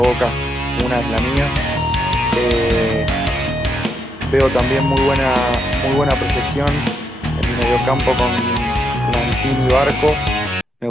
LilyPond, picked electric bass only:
\new Staff \with { instrumentName = "Picked electric bass" } { \clef bass \time 4/4 \key ees \minor \tempo 4 = 158 des,2. ees,8 des,8 | ees,,8 ees,,8 ges,,8 ces,4 ges,,8 f,,8 ees,,8 | ges,,8 des,8 ees,,8 ees,,8 r4 ees,,8 ges,,8 | ees,,8 ees,,8 ges,,8 ces,4 ges,,8 f,,8 ees,,8 |
ges,,8 des,8 ees,,8 ees,,8 r4 ees,,8 ges,,8 | b,,8 b,,8 des,8 fis,4 des,8 des,8 b,,8 | des,8 aes,,8 b,,8 b,,8 aes,,8 des,8 aes,8 fis,8 | }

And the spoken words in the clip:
bocas, una es la mía. Eh, veo también muy buena, muy buena proyección en el mediocampo con Lanzini y Barco. Me